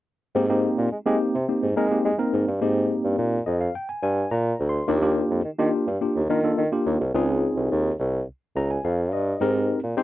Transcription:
0.35 G#2 A#3 C4 D#4 G4
0.49 A#3 C4 D#4 G4
0.78 A#2
0.92 G#3
1.06 G#3 A#3 C4 D#4 G4
1.34 C3
1.48 A#3 C4 D#4 G4
1.63 G#2
1.76 G#3 A#3 C4 D#4 A#4
1.91 A#3 C4 D#4 G4
2.05 G#3
2.18 A#3 C4 D#4 A#4
2.33 G#2
2.48 G2
2.61 G#2 A#3 C4 D#4 G4
3.04 G2
3.18 A#2
3.46 F2 D#5
3.61 F5
3.75 G5
3.89 G#5
4.03 G2 G#5
4.31 A#2 A#5
4.59 D2
4.69 C6
4.88 D#2 A#3 D4 F4 G4
5.02 A#3 D4 F4 G4
5.30 F2
5.45 D#3
5.59 D#3 A#3 D4 F4 G4
5.87 G2
6.01 A#3 D4 F4 G4
6.15 D#2
6.29 D#3 A#3 D4 F4 A#4
6.43 A#3 D4 F4 A4
6.58 D#3
6.72 A#3 D4 F4 G4
6.86 D#2
7.00 C2
7.14 C#2 C4 D#4 F4 G#4
7.57 C2
7.71 D#2
7.99 C2
8.56 C#2 A#5
8.71 G#5
8.84 F2 F5
9.12 G2 D#5
9.41 G#2 C4 D#4 G4 A#4
9.84 A#2
9.97 G#3 C4 D#4 G4 C5

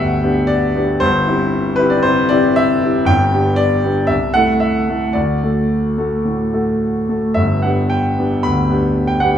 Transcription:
Already playing: G1 D2 G2 B3 D4 G4 D5 E5 F#5 G5
0.23 B3 D4 G4
0.47 D5
0.75 B3 D4 G4
1.00 G1 G2 C5
1.27 C4 E4 G4
1.76 C4 E4 G4 B4
1.90 D5
2.03 C3 C5
2.29 C4 E4 G4 D5
2.56 E5
2.83 C4 E4 G4
3.05 G1 G2 G5
3.33 B3 D4 G4
3.56 D5
3.84 B3 D4 G4
4.07 C2 E5
4.34 A3 E4 A4 F#5
4.60 E5
4.89 A3 E4 A4
5.13 D2 D5
5.43 A3 F#4 A4
5.97 A3 F#4 A4
6.25 A2
6.53 A3 F#4 A4
7.09 A3 F#4 A4
7.34 G1 G2 E5
7.62 B3 D4 G4 F#5
7.90 G5
8.18 B3 D4 G4
8.43 D2 B5
8.70 B3 D4 G4
9.07 G5
9.20 B3 D4 G4 F#5

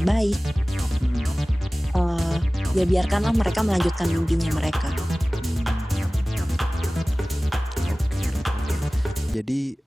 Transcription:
0.09 D2, kick
0.32 D2 F2, open hi-hat
0.45 D3
0.56 G2, kick
0.68 G2, open hi-hat
0.79 C2 D2, open hi-hat
0.91 D2
1.02 D2, kick
1.14 D2
1.25 D2 F2, open hi-hat
1.38 D3
1.49 D2, kick
1.61 G2
1.72 D2, open hi-hat
1.84 D2, kick
1.95 D2, kick
2.18 D2 F2, open hi-hat
2.31 D3
2.42 G2, kick
2.54 G2
2.65 C2 D2, open hi-hat
2.77 D2, open hi-hat
2.88 D2, kick
3.01 D2
3.11 D2 F2, open hi-hat
3.24 D3
3.35 E2, kick, closed hi-hat, cabasa
3.47 A2, cross-stick, cabasa
3.58 E2, open hi-hat, cabasa
3.70 E2, closed hi-hat, cabasa
3.81 E2, kick, clap, closed hi-hat, cabasa
3.94 cabasa
4.04 E2 G2, cross-stick, open hi-hat, cabasa
4.16 E2, closed hi-hat, cabasa
4.28 A2, kick, closed hi-hat, cabasa
4.40 A2, open hi-hat, cabasa
4.51 D2 E2, open hi-hat, cabasa
4.63 E2, closed hi-hat, cabasa
4.74 E2, kick, clap, closed hi-hat, cabasa
4.86 E2, closed hi-hat, cabasa
4.97 E2 G2, cross-stick, open hi-hat, cabasa
5.10 E3, closed hi-hat, cabasa
5.20 E2, kick, closed hi-hat, cabasa
5.33 A2, cross-stick, cabasa
5.44 E2, open hi-hat, cabasa
5.56 E2, kick, closed hi-hat, cabasa
5.67 E2, kick, clap, closed hi-hat, cabasa
5.79 cabasa
5.90 E2 G2, open hi-hat, cabasa
6.03 E2, closed hi-hat, cabasa
6.13 A2, kick, closed hi-hat, cabasa
6.26 A2, cabasa
6.37 D2 E2, open hi-hat, cabasa
6.49 E2, open hi-hat, cabasa
6.60 E2, kick, clap, closed hi-hat, cabasa
6.72 E2, closed hi-hat, cabasa
6.83 E2 G2, cross-stick, open hi-hat, cabasa
6.95 E3, closed hi-hat, cabasa
7.07 D2, kick, closed hi-hat, cabasa
7.19 G2, cross-stick, cabasa
7.30 D2, open hi-hat, cabasa
7.42 D2, closed hi-hat, cabasa
7.53 D2, kick, clap, closed hi-hat, cabasa
7.65 cabasa
7.76 D2 F2, cross-stick, open hi-hat, cabasa
7.89 D2, closed hi-hat, cabasa
7.99 G2, kick, closed hi-hat, cabasa
8.12 G2, open hi-hat, cabasa
8.23 C2 D2, open hi-hat, cabasa
8.35 D2, closed hi-hat, cabasa
8.46 D2, kick, clap, closed hi-hat, cabasa
8.59 D2, closed hi-hat, cabasa
8.70 D2 F2, cross-stick, open hi-hat, cabasa
8.82 D3, closed hi-hat, cabasa
8.93 D2, kick, closed hi-hat, cabasa
9.05 G2, cross-stick, cabasa
9.16 D2, open hi-hat, cabasa
9.28 D2, kick, closed hi-hat, cabasa

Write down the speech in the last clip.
baik. Mm-hmm. Uh, ya biarkanlah mereka melanjutkan mimpinya mereka. Hmm. Oke dok, oke. Jadi